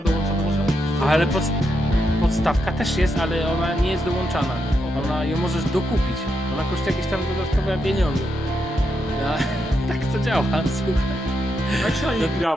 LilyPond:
<<
  \new Staff \with { instrumentName = "Tonewheel organ" } { \time 4/4 \key d \minor \tempo 4 = 96 <a d' f'>1 | r1 | r1 | r1 |
r1 | }
  \new Staff \with { instrumentName = "Overdriven electric guitar" } { \clef bass \time 4/4 \key d \minor g,4 d4 g,8 d,8 a,4 | d,8 a,8 d8 f'8 a8 f'8 d8 c8 | c8 g8 e'8 c''8 g'8 c''8 e'8 g'8 | d,8 a,8 d8 f'8 a8 f'8 d8 c8 |
c8 g8 e'8 c''8 g'8 c''8 e'8 g'8 | }
  \new Staff \with { instrumentName = "Distorted electric guitar" } { \clef bass \time 4/4 \key d \minor g,4 d4 g,8 d,8 a,4 | d,8 d8 a,8 d8 a,8 a8 f'8 c8 | c8 e'8 c'8 e'8 c'8 g'8 c''8 e'8 | d,8 d8 a,8 d8 a,8 a8 f'8 c8 |
c8 e'8 c'8 e'8 c'8 g'8 c''8 e'8 | }
  \new Staff \with { instrumentName = "Picked electric bass" } { \clef bass \time 4/4 \key d \minor g,,4 d,4 g,,8 d,,8 a,,4 | d,,8 d,,8 d,,4 d,,8 d,,8 b,,8 c,8 | c,8 c,8 c,4 c,8 c,8 g,,8 e,,8 | d,,8 d,,8 d,,4 d,,8 d,,8 bes,,8 c,8 |
c,8 c,8 c,4 c,8 c,8 g,,8 c,8 | }
  \new DrumStaff \with { instrumentName = "Drums" } \drummode { \time 4/4 <hh bd>16 sn16 hh8 <hh sn>8 hh8 sn8 sn8 bd16 toml16 bd16 tomfh16 | <hh bd>8 hh16 bd16 <hh sn>8 hh16 sn16 <hh bd>8 hh8 <hh sn>8 <hh bd>8 | hh8 hh8 <hh sn>8 <hh bd>8 hh8 hh8 <hh sn>8 hh8 | <hh bd>8 hh16 bd16 <hh sn>8 hh8 <hh bd>8 hh8 <hh sn>8 <hh bd>8 |
hh8 hh8 <hh sn>8 <hh bd>8 hh8 hh8 <hh sn>8 hh8 | }
>>